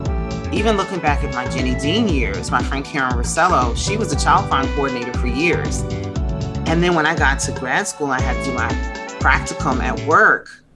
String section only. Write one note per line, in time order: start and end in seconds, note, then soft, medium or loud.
0.00 2.05 C#5 medium
0.00 2.05 E6 medium
0.06 2.07 G5 medium
0.06 3.83 A5 medium
2.09 6.12 B4 medium
2.09 8.15 F#5 medium
2.09 6.12 D6 medium
6.16 8.17 C#5 medium
6.16 8.17 A5 medium
6.16 8.17 E6 medium
8.19 10.16 C#5 medium
8.19 10.16 G5 medium
8.19 10.16 A5 medium
8.19 10.16 E6 medium